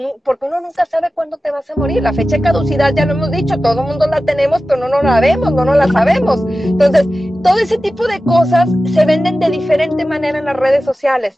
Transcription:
1.77 C#2
2.18 G#2
2.59 C#3
2.99 E3
3.39 C#3
5.02 D#2
5.43 D#3
5.83 F#3
6.22 A3
6.64 F#3
8.26 B2
8.67 F#3
9.06 D#4
9.47 F#4
9.89 D#4

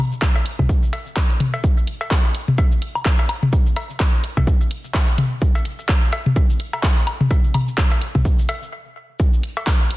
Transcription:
0.12 cabasa
0.22 kick, clap, cabasa
0.36 cowbell, cabasa
0.46 closed hi-hat
0.59 kick, mid tom
0.69 kick, cabasa
0.83 cabasa
0.93 closed hi-hat, cowbell
1.07 cabasa
1.17 kick, clap, cabasa
1.30 closed hi-hat, cabasa
1.40 closed hi-hat, mid tom
1.54 cowbell, cabasa
1.64 kick, cabasa
1.77 cabasa
1.87 closed hi-hat
2.01 cowbell, cabasa
2.11 kick, clap, cabasa
2.25 cabasa
2.35 closed hi-hat
2.48 mid tom
2.58 kick, cowbell, cabasa
2.72 cabasa
2.82 closed hi-hat
2.95 cabasa, low woodblock
3.06 kick, clap, cabasa
3.19 closed hi-hat, cowbell, cabasa
3.29 closed hi-hat, low woodblock
3.43 mid tom
3.53 kick, cabasa
3.66 cabasa
3.76 closed hi-hat, cowbell, low woodblock
3.90 cabasa
4.00 kick, clap, cabasa
4.14 cabasa
4.24 closed hi-hat
4.37 kick, mid tom, cowbell
4.47 kick, cabasa
4.61 cabasa
4.71 closed hi-hat
4.84 cabasa
4.94 kick, clap, cowbell, cabasa
5.08 closed hi-hat, cabasa
5.18 closed hi-hat, mid tom
5.42 kick, cabasa
5.55 cowbell, cabasa
5.65 closed hi-hat
5.79 cabasa
5.89 kick, clap, cabasa
6.02 cabasa
6.13 closed hi-hat, cowbell
6.26 mid tom
6.36 kick, cabasa
6.50 cabasa
6.60 closed hi-hat
6.73 cowbell, cabasa, low woodblock
6.83 kick, clap, cabasa
6.97 closed hi-hat, cabasa
7.07 closed hi-hat, low woodblock
7.21 mid tom
7.31 kick, cowbell, cabasa
7.44 cabasa
7.54 closed hi-hat, mid tom, low woodblock
7.68 cabasa
7.78 kick, clap, cabasa
7.92 cowbell, cabasa
8.02 closed hi-hat
8.15 kick, mid tom, cabasa
8.25 kick, cabasa
8.39 cabasa
8.49 closed hi-hat, cowbell
8.62 cabasa
9.20 kick, cabasa
9.33 cabasa
9.43 closed hi-hat
9.57 cowbell, cabasa, high woodblock
9.67 kick, clap, cabasa
9.81 cabasa
9.91 closed hi-hat

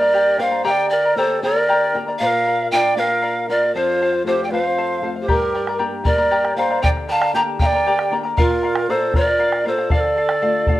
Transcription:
Already playing: G2 A#3 D4 G4 A#4 D5
0.01 A#4 D5 A#5
0.13 G4 A#4 D5 G5 A#5
0.38 A#3 D4 G4 A#4 D5 F5 G5 A#5
0.43 C5
0.51 A#4 D5 A#5
0.64 D3 G4 A#4 D5 F5 G5 A#5
0.70 D5
0.90 A#4 D5 G5 A#5
1.05 A#4 D5 A#5
1.16 A#3 D4 G4 A4 A#4 C5 D5 G5 A#5
1.42 A#3 D4 G4 A#4 D5 G5 A#5
1.56 A#4 D5 A#5
1.69 G4 A#4 D5 G5 A#5
1.94 A#3 D4 G4 A#4 D5 G5 A#5
2.08 A#4 D5 A#5
2.19 A#2 A#4 C5 D5 F5
2.26 A#4
2.47 A#4 D5 F5
2.61 D5 F5
2.71 A#3 D4 F4 A#4 D5 F5 G5
2.76 D5
2.96 A#3 D4 F4 A#4 D5 F5
3.10 D5 F5
3.22 A#4 D5 F5
3.49 A#3 D4 F4 A#4 D5 F5
3.63 D5 F5
3.75 F2 F4 A4 C5 F5
4.01 A4 C5 F5
4.14 C5 F5
4.24 A3 C4 F4 G4 A4 C5
4.28 F5
4.44 D5 G5
4.51 A3 C4 F4 A4 B4 C5 F5
4.55 F5
4.63 C5 F5
4.78 A4 C5 F5
5.02 A3 C4 F4 A4 C5 F5
5.16 C5 F5
5.21 G4 C5
5.28 G2 G4 A#4 D5 G5 A#5, bombo rim, bombo low
5.42 bombo rim
5.54 A#4 D5 G5 A#5, bombo rim
5.67 A#4 D5 A#5, bombo rim
5.79 A#3 D4 G4 A#4 D5 G5 A#5
6.04 A#3 D4 G4 A#4 D5 G5 A#5, bombo rim, bombo low
6.18 A#4 D5 A#5
6.31 G4 A#4 D5 G5 A#5
6.45 bombo rim
6.56 A#3 D4 G4 A#4 C5 D5 F5 G5 A#5
6.70 A#4 D5 A#5, bombo rim
6.82 D3 G4 A#4 D5 G5 A#5, bombo rim, bombo low
6.97 bombo rim
7.08 A#4 D5 G5 A5 A#5, bombo rim
7.12 F5
7.21 A#4 D5 A#5, bombo rim
7.33 A#3 D4 G4 A#4 D5 G5 A#5
7.59 A#3 D4 G4 A#4 D5 F5 G5 A#5, bombo rim, bombo low
7.66 D5
7.74 A#4 D5 A#5
7.87 G4 A#4 D5 G5 A#5
7.99 bombo rim
8.11 A#3 D4 G4 A#4 D5 G5 A#5
8.23 A#4 D5 A#5, bombo rim
8.37 A#2 F4 A#4 D5 F5, bombo rim, bombo low
8.51 bombo rim
8.63 A#4 D5 F5, bombo rim
8.75 D5 F5, bombo rim
8.88 A#3 D4 F4 A4 A#4 C5 D5 F5
9.14 A#3 D4 F4 A#4 C5 D5 F5, bombo rim, bombo low
9.21 A#4
9.27 D5 F5
9.39 A#4 D5 F5
9.52 bombo rim
9.65 A#3 D4 F4 A4 A#4 C5 D5 F5
9.78 D5 F5, bombo rim
9.90 D3 A4 D5 F5, bombo low
9.96 A#4
10.00 A4
10.04 bombo rim
10.16 A4 D5 F5
10.29 D5 F5, bombo rim
10.42 A3 D4 F4 A4 D5 F5, bombo rim
10.67 A3 D4 F4 A4 D5 F5, bombo low

